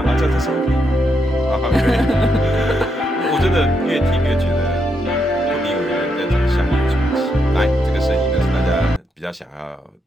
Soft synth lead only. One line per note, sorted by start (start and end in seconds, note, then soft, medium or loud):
0.91 1.29 C5 medium
1.33 1.75 C5 medium
1.74 3.01 E5 loud
3.00 3.42 G5 medium
3.41 3.84 F5 loud
3.82 4.26 E5 medium
4.25 6.32 D5 loud
7.58 7.95 C5 loud
7.98 8.42 C5 loud
8.40 8.96 E5 loud